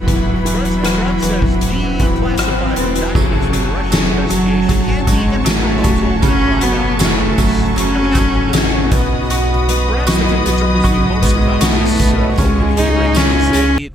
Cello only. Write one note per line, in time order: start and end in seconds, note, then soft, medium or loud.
0.00 2.75 F#3 medium
3.93 4.28 F#3 medium
4.33 5.05 F#3 medium
5.09 5.44 G#3 medium
5.47 6.20 A3 medium
6.24 6.65 C#4 loud
6.63 7.01 B3 medium
7.03 7.74 A3 medium
7.79 8.89 C#4 medium
10.07 10.43 F#3 medium
10.47 11.25 F#3 medium
11.24 11.63 G#3 medium
11.62 12.38 A3 loud
12.39 12.81 G#3 loud
12.79 13.18 D#4 medium
13.17 13.78 C#4 loud